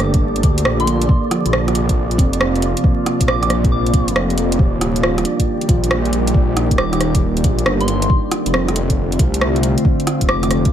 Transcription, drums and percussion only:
0.14 kick, closed hi-hat
0.36 closed hi-hat
0.43 kick, open hi-hat
0.58 closed hi-hat
0.65 cross-stick
0.80 closed hi-hat
0.87 open hi-hat
1.02 closed hi-hat
1.09 kick
1.31 cross-stick, open hi-hat
1.46 closed hi-hat
1.53 cross-stick
1.68 cross-stick, open hi-hat
1.75 open hi-hat
1.89 kick, closed hi-hat
2.11 closed hi-hat
2.18 kick, open hi-hat
2.33 closed hi-hat
2.41 cross-stick
2.56 closed hi-hat
2.62 open hi-hat
2.77 closed hi-hat
2.84 kick
3.06 cross-stick, open hi-hat
3.20 kick, closed hi-hat
3.28 cross-stick
3.43 cross-stick, closed hi-hat
3.50 cross-stick, open hi-hat
3.64 kick, open hi-hat
3.86 closed hi-hat
3.93 kick, open hi-hat
4.08 closed hi-hat
4.16 cross-stick
4.30 closed hi-hat
4.38 open hi-hat
4.52 closed hi-hat
4.59 kick
4.81 cross-stick, open hi-hat
4.96 closed hi-hat
5.03 cross-stick
5.18 cross-stick, open hi-hat
5.25 open hi-hat
5.39 kick, closed hi-hat
5.61 closed hi-hat
5.69 kick, open hi-hat
5.84 closed hi-hat
5.91 cross-stick
6.05 closed hi-hat
6.13 open hi-hat
6.27 closed hi-hat
6.34 kick
6.57 cross-stick, open hi-hat
6.71 kick, closed hi-hat
6.78 cross-stick
6.93 cross-stick, closed hi-hat
7.01 cross-stick, open hi-hat
7.15 kick, closed hi-hat
7.37 closed hi-hat
7.44 kick, open hi-hat
7.59 closed hi-hat
7.66 cross-stick
7.81 closed hi-hat
7.88 open hi-hat
8.02 closed hi-hat
8.10 kick
8.31 cross-stick, open hi-hat
8.46 closed hi-hat
8.54 cross-stick
8.68 cross-stick, open hi-hat
8.76 open hi-hat
8.90 kick, closed hi-hat
9.12 closed hi-hat
9.19 kick, open hi-hat
9.34 closed hi-hat
9.41 cross-stick
9.56 closed hi-hat
9.63 open hi-hat
9.78 closed hi-hat
9.85 kick
10.00 closed hi-hat
10.07 cross-stick, open hi-hat
10.21 kick, closed hi-hat
10.29 cross-stick
10.43 cross-stick, closed hi-hat
10.51 cross-stick, open hi-hat
10.65 kick, open hi-hat

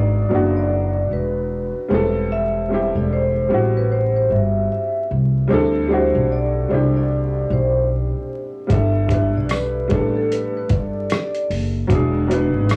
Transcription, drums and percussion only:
8.70 kick, closed hi-hat
9.09 kick, closed hi-hat
9.49 cross-stick, closed hi-hat, tambourine
9.90 kick, closed hi-hat
10.32 closed hi-hat
10.69 kick, closed hi-hat
11.10 cross-stick, closed hi-hat, tambourine
11.35 closed hi-hat
11.51 open hi-hat
11.90 kick, closed hi-hat
12.31 closed hi-hat
12.69 cross-stick, closed hi-hat, tambourine

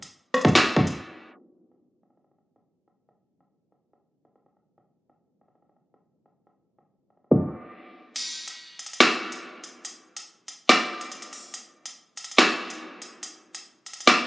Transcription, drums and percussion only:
0.02 closed hi-hat
0.34 cross-stick, closed hi-hat
0.41 kick, closed hi-hat
0.48 closed hi-hat
0.55 snare, clap, closed hi-hat
0.76 kick
0.87 closed hi-hat
1.40 closed hi-hat
1.72 closed hi-hat
2.03 closed hi-hat
2.10 closed hi-hat
2.17 closed hi-hat
2.24 closed hi-hat
2.31 closed hi-hat
2.38 closed hi-hat
2.56 closed hi-hat
2.88 closed hi-hat
3.09 closed hi-hat
3.41 closed hi-hat
3.72 closed hi-hat
3.93 closed hi-hat
4.25 closed hi-hat
4.36 closed hi-hat
4.46 closed hi-hat
4.57 closed hi-hat
4.78 closed hi-hat
5.10 closed hi-hat
5.41 closed hi-hat
5.48 closed hi-hat
5.55 closed hi-hat
5.62 closed hi-hat
5.69 closed hi-hat
5.76 closed hi-hat
5.94 closed hi-hat
6.26 closed hi-hat
6.47 closed hi-hat
6.79 closed hi-hat
7.10 closed hi-hat
7.17 closed hi-hat
7.24 closed hi-hat
7.31 kick, snare
8.16 closed hi-hat, crash
8.48 closed hi-hat
8.79 closed hi-hat
8.86 closed hi-hat
8.93 closed hi-hat
9.00 snare, clap, closed hi-hat
9.07 closed hi-hat
9.14 closed hi-hat
9.32 closed hi-hat
9.64 closed hi-hat
9.85 closed hi-hat
10.17 closed hi-hat
10.48 closed hi-hat
10.69 snare, clap, closed hi-hat
11.01 closed hi-hat
11.12 closed hi-hat
11.22 closed hi-hat
11.33 closed hi-hat, open hi-hat
11.54 closed hi-hat
11.86 closed hi-hat
12.17 closed hi-hat
12.24 closed hi-hat
12.31 closed hi-hat
12.38 snare, clap, closed hi-hat
12.46 closed hi-hat
12.53 closed hi-hat
12.70 closed hi-hat
13.02 closed hi-hat
13.23 closed hi-hat
13.55 closed hi-hat
13.86 closed hi-hat
13.93 closed hi-hat
14.00 closed hi-hat
14.07 snare, clap, closed hi-hat

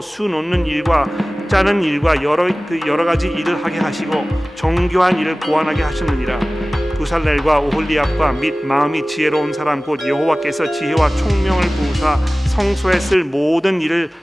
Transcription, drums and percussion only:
0.53 kick, ride, darbuka tek
0.85 kick, ride, darbuka tek
1.05 snare, darbuka tek
1.18 snare, ride, darbuka tek
1.38 snare
1.51 kick, open hi-hat, darbuka tek
1.69 darbuka tek
1.84 ride, darbuka tek
2.02 kick
2.16 ride, darbuka tek
2.35 darbuka tek
2.49 snare, ride, darbuka tek
2.68 ride
2.81 ride, darbuka tek
2.99 darbuka tek
3.14 kick, ride, darbuka tek
3.34 snare
3.46 ride, darbuka tek
3.65 snare, darbuka tek
3.79 snare, ride, darbuka tek
3.99 snare
4.12 snare, ride, darbuka tek
4.30 kick, darbuka tek
4.45 ride, darbuka tek
4.64 kick
4.77 kick, ride, darbuka tek
4.95 darbuka tek
5.09 snare, ride, darbuka tek
5.29 ride
5.42 ride, darbuka tek
5.61 snare, darbuka tek
5.74 kick, ride, darbuka tek
6.08 kick, ride, darbuka tek
6.26 snare, darbuka tek
6.41 snare, ride, darbuka tek
6.61 snare
6.73 kick, open hi-hat, darbuka tek
6.90 darbuka tek
7.05 ride, darbuka tek
7.24 kick
7.38 ride, darbuka tek
7.57 darbuka tek
7.71 snare, ride, darbuka tek
7.90 ride
8.04 ride, darbuka tek
8.22 darbuka tek
10.97 kick, ride
11.30 kick, ride
11.50 snare
11.62 snare, ride, darbuka tek
11.82 snare
11.95 kick, open hi-hat
12.27 ride
12.46 kick
12.60 ride
12.92 snare, ride, darbuka tek
13.11 ride

